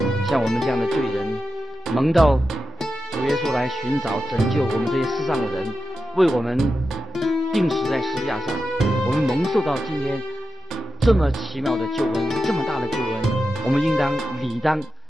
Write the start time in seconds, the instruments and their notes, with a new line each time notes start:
Already playing: upright bass G2, qanun G4 A4, violin section B4
0.00 kamancheh B4, qanun B4
0.28 riq, darbuka tek, frame drum
0.45 violin section A4, kamancheh A4, qanun A4
0.60 kamancheh G4, violin section G4, qanun G4, darbuka ka
0.91 riq, darbuka tek, frame drum
1.23 darbuka ka
1.54 kamancheh G4
1.86 riq, darbuka tek, frame drum
2.18 upright bass C2, riq, darbuka dum, frame drum
2.50 riq, darbuka tek, frame drum
2.79 kamancheh A4, violin section A4, qanun A4, darbuka ka
3.12 riq, darbuka tek, frame drum
3.28 violin section B4, kamancheh B4, qanun B4
3.43 violin section A4, kamancheh A4, qanun A4, darbuka ka
4.07 kamancheh A4, riq, darbuka tek, frame drum
4.38 upright bass G2, violin section G4, kamancheh G4, qanun G4, riq, darbuka dum, frame drum
4.70 riq, darbuka tek, frame drum
4.85 violin section F4, kamancheh F4, qanun F4
5.02 violin section G4, qanun G4, kamancheh G4, riq, darbuka ka
5.33 riq, darbuka tek, frame drum
5.65 riq, darbuka ka
5.90 kamancheh F4 G4
5.96 riq, darbuka ka
6.27 riq, darbuka tek, frame drum
6.59 upright bass C2, riq, darbuka dum, frame drum
6.91 riq, darbuka tek, frame drum
7.15 qanun F4
7.22 qanun E4, kamancheh E4, violin section E4, darbuka ka
7.53 riq, darbuka tek, frame drum
7.70 violin section G4, kamancheh G4, qanun G4
7.84 violin section A4, qanun A4, kamancheh A4, darbuka ka
8.17 qanun B4
8.48 qanun B4, violin section B4, kamancheh B4, riq, darbuka tek, frame drum
8.80 upright bass G2, violin section B4, kamancheh C5, qanun C5, riq, darbuka dum, frame drum
8.92 violin section C5
9.12 riq, darbuka tek, frame drum
9.27 violin section A4, qanun A4, kamancheh A4
9.44 qanun G4, violin section G4, kamancheh G4, darbuka ka
9.76 riq, darbuka tek, frame drum
10.08 darbuka ka
10.71 riq, darbuka tek, frame drum
11.02 upright bass C2, riq, darbuka dum, frame drum
11.34 riq, darbuka tek, frame drum
11.66 qanun E4, kamancheh E4, violin section E4, darbuka ka
11.98 riq, darbuka tek, frame drum
12.14 violin section G4, qanun G4
12.28 kamancheh A4, qanun A4, violin section A4, darbuka ka
12.36 qanun G4
12.43 kamancheh A4, qanun A4, violin section A4
12.92 qanun B4, violin section B4, riq, darbuka tek, frame drum
13.24 upright bass G2, qanun C5, kamancheh C5, violin section C5, riq, darbuka dum, frame drum
13.56 riq, darbuka tek, frame drum
13.87 riq, darbuka ka
14.19 riq, darbuka tek, frame drum
14.50 riq, darbuka ka
14.82 riq, darbuka ka